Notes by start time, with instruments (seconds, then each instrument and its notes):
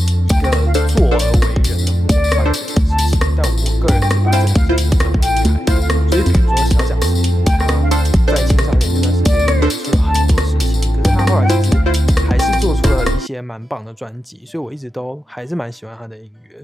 Already playing: fm bass F2, ambient pad C4 D4 F4 A4
0.07 closed hi-hat, tambourine
0.29 fm bass D2, flute G5, kick, open hi-hat, tambourine
0.44 flute G5, cross-stick, tambourine
0.52 cross-stick, closed hi-hat, tambourine
0.66 flute F5
0.74 synth stab D4 A4 C5, flute F5, open hi-hat, tambourine
0.89 closed hi-hat, tambourine
0.97 fm bass A#1, kick, closed hi-hat, tambourine
1.11 synth stab D4 A4 C5, flute D5
1.19 flute D5, open hi-hat, tambourine
1.34 kick, closed hi-hat, tambourine
1.42 cross-stick, closed hi-hat, tambourine
1.56 kick
1.64 fm bass F2, open hi-hat, tambourine
1.78 tambourine
1.87 closed hi-hat, tambourine
2.09 fm bass D2, flute D5, kick, open hi-hat, tambourine
2.24 tambourine
2.31 cross-stick, closed hi-hat, tambourine
2.46 synth stab D4 A4 C5
2.54 ambient pad E4, open hi-hat, tambourine
2.68 closed hi-hat, tambourine
2.76 fm bass D2, kick, closed hi-hat
2.90 flute A5
2.98 open hi-hat, tambourine
3.13 kick, closed hi-hat, tambourine
3.21 cross-stick, closed hi-hat, tambourine
3.44 fm bass A1, cross-stick, open hi-hat, tambourine
3.58 tambourine
3.66 closed hi-hat, tambourine
3.88 fm bass G2, flute G5, kick, open hi-hat, tambourine
4.02 flute G5, cross-stick, tambourine
4.10 cross-stick, closed hi-hat, tambourine
4.25 flute G5
4.32 synth stab E4 F4 C5, open hi-hat, tambourine
4.47 closed hi-hat, tambourine
4.55 fm bass D2, flute F5, kick, closed hi-hat
4.69 synth stab E4 F4 C5, flute F5
4.78 open hi-hat, tambourine
4.92 kick, closed hi-hat, tambourine
5.00 cross-stick, closed hi-hat, tambourine
5.14 kick
5.22 fm bass A1, flute G5, open hi-hat, tambourine
5.36 closed hi-hat, tambourine
5.45 fm bass D2, closed hi-hat, tambourine
5.67 fm bass D2, synth stab E4 F4 C5, flute F5, kick, open hi-hat, tambourine
5.81 flute F5, tambourine
5.90 cross-stick, closed hi-hat, tambourine
6.12 synth stab E4 F4 C5, open hi-hat, tambourine
6.26 fm bass F2, closed hi-hat, tambourine
6.34 fm bass A#1, ambient pad D4, kick, closed hi-hat, tambourine
6.48 flute A5
6.57 open hi-hat, tambourine
6.70 kick, closed hi-hat, tambourine
6.79 cross-stick, closed hi-hat, tambourine
7.01 fm bass F2, cross-stick, open hi-hat, tambourine
7.15 tambourine
7.24 closed hi-hat, tambourine
7.46 fm bass D2, flute G5, kick, open hi-hat, tambourine
7.60 flute G5, cross-stick, tambourine
7.68 cross-stick, closed hi-hat, tambourine
7.83 flute F5
7.91 synth stab D4 A4 C5, flute F5, open hi-hat, tambourine
8.05 closed hi-hat, tambourine
8.14 fm bass A#1, kick, closed hi-hat, tambourine
8.28 synth stab D4 A4 C5, flute D5
8.36 flute D5, open hi-hat, tambourine
8.49 kick, closed hi-hat, tambourine
8.59 cross-stick, closed hi-hat, tambourine
8.73 kick
8.81 fm bass F2, open hi-hat, tambourine
8.95 tambourine
9.03 closed hi-hat, tambourine
9.25 fm bass D2, flute D5, kick, open hi-hat, tambourine
9.39 tambourine
9.48 cross-stick, closed hi-hat, tambourine
9.62 synth stab D4 A4 C5
9.70 ambient pad E4, open hi-hat, tambourine
9.85 closed hi-hat, tambourine
9.93 fm bass D2, kick, closed hi-hat, tambourine
10.07 flute A5
10.14 open hi-hat, tambourine
10.28 kick, closed hi-hat, tambourine
10.38 cross-stick, closed hi-hat, tambourine
10.60 fm bass A1, open hi-hat, tambourine
10.74 tambourine
10.82 closed hi-hat, tambourine
11.05 fm bass G2, flute G5, kick, open hi-hat, tambourine
11.19 flute G5, cross-stick, tambourine
11.27 cross-stick, closed hi-hat, tambourine
11.41 flute G5
11.50 synth stab E4 F4 C5, ambient pad G4, open hi-hat, tambourine
11.64 closed hi-hat, tambourine
11.71 fm bass D2, flute F5, kick, closed hi-hat, tambourine
11.86 synth stab E4 F4 C5, flute F5
11.94 open hi-hat, tambourine
12.08 kick, closed hi-hat, tambourine
12.17 cross-stick, closed hi-hat, tambourine
12.31 kick
12.39 fm bass A1, flute G5, cross-stick, open hi-hat, tambourine
12.52 cross-stick, closed hi-hat, tambourine
12.61 closed hi-hat, tambourine
12.84 fm bass D1, synth stab E4 F4 C5, flute F5, kick, cross-stick, open hi-hat, tambourine
12.98 flute F5, tambourine
13.06 cross-stick, closed hi-hat, tambourine